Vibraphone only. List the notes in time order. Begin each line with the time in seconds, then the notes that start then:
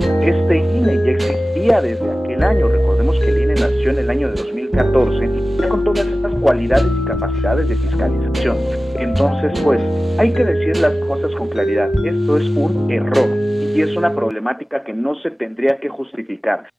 0.03 A#4
0.84 G#4
1.23 C5
2.41 A#4
3.21 G#4
4.78 G4
5.59 F4
6.77 E4
8.35 C5
9.56 A#4
10.35 G#4
11.56 G4
11.97 F4
13.14 G#4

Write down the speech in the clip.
Este INE ya existía desde aquel año, recordemos que el INE nació en el año de 2014, ya con todas estas cualidades y capacidades de fiscalización. Entonces, pues, hay que decir las cosas con claridad. Esto es un error y es una problemática que no se tendría que justificar.